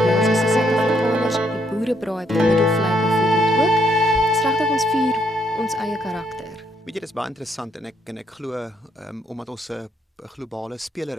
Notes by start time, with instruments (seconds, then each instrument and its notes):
Already playing: guzheng A2 E3 G3, fiddle A4, erhu A5
0.00 pipa A3
0.08 pipa A3
0.17 pipa A3
0.21 guzheng A3
0.25 pipa A3
0.35 pipa A3
0.42 pipa A3
0.51 pipa A3, guzheng C4
0.61 pipa A3
0.68 pipa A3
0.78 pipa A3
0.88 pipa A3, guzheng E4
0.95 pipa A3
1.05 pipa A3
1.15 pipa A3
1.25 pipa A3
1.35 pipa A3
2.29 guzheng A2
2.35 guzheng E3
2.39 guzheng A3, pipa A3, fiddle A4, erhu A5